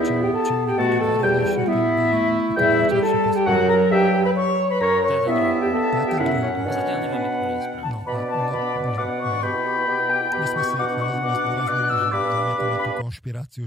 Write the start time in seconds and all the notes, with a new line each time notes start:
Already playing: E2 B3 E4 E5
0.23 G4 G5
0.33 A4 A5
0.67 G4 G5
0.78 B2 A3 F#4 F#5 A5
1.01 A4 A5
1.22 E2 G3 G4 G5
1.56 F#4 F#5
1.67 B3 E4 E5
2.12 A3
2.56 E2 G3 E4 E5 G5
2.91 G4 G5
3.02 A4 A5
3.35 G4 G5
3.46 F#2 F#3 F#4 F#5
3.69 A#4 A#5
3.91 G2 G4 E5 G5
4.25 B4 B5
4.36 C#5 C#6
4.70 B4 B5
4.81 F#2 A#4 C#5 A#5
5.04 C#5 C#6
5.27 G2 B3 E4 E5
5.61 G4 G5
5.72 B3 A4 A5
6.07 G4 G5
6.18 F#2 C#4 E4 E5 F#5
6.42 C#4 C#5
6.65 B2 C#4 D4 C#5 F#5
7.12 B3 B4 F#5
7.60 G5
7.83 A5
8.06 B2 B3 B4 D5 B5
8.18 D4 D5
8.29 B3 B4 A5
8.41 D4 D5
8.52 B2 B3 B4 B5
8.63 D4 D5
8.75 B3 B4
8.86 D4 D5
8.97 B2 B3 B4 F#5 D6
9.09 D4 D5
9.20 B3 B4 C#6
9.32 D4 D5
9.42 B2 B3 G4 G5 B5
9.54 E4 B4
9.65 B3 G4
9.76 E4 B4
9.87 B2 B3 G4
9.98 E4 B4
10.09 B3 G4 G5
10.21 E4 B4
10.32 B2 B3 G4 B5
10.44 E4 B4
10.56 B3 G4 C#6
10.67 E4 B4
10.78 B2 D4 F#4 F#5 D6
10.90 B3 D4
11.01 D4 F#4 C#6
11.13 B3 D4
11.23 B2 D4 F#4 D6
11.35 B3 D4
11.46 D4 F#4
11.57 B3 D4
11.68 B2 D4 F#4 D5 F#6
11.80 B3 D4
11.90 D4 F#4 E6
12.03 B3 D4
12.12 G2 D4 G4 B4 D6
12.25 B3 B4
12.36 D4 G4
12.47 B3 B4
12.57 G2 D4 G4
12.69 B3 B4
12.79 D4 G4 B5
12.91 B3 B4